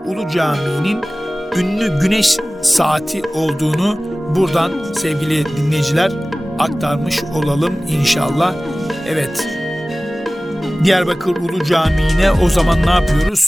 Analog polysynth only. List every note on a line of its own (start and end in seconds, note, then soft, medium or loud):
0.05 3.95 F#4 medium
0.05 3.95 A#4 medium
0.05 3.95 D#5 medium
3.98 7.89 D#3 medium
3.98 7.89 C#4 medium
3.98 7.89 F4 medium
3.98 7.89 G#4 medium
3.98 7.89 A#4 medium
3.98 7.89 F5 medium
7.91 11.36 D#3 medium
7.91 11.36 C#4 medium
7.91 11.36 F4 medium
7.91 11.36 G#4 medium
7.91 11.36 A#4 medium
7.91 11.36 F5 medium
11.85 13.05 F#4 medium
11.85 13.05 A#4 medium
11.85 13.05 D#5 loud
13.08 13.29 F#4 medium
13.08 13.29 A#4 medium
13.08 13.29 D#5 loud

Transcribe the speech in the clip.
Ulu Camii'nin ünlü güneş saati olduğunu buradan sevgili dinleyiciler aktarmış olalım inşallah. Evet. Diyarbakır Ulu Camii'ne o zaman ne yapıyoruz?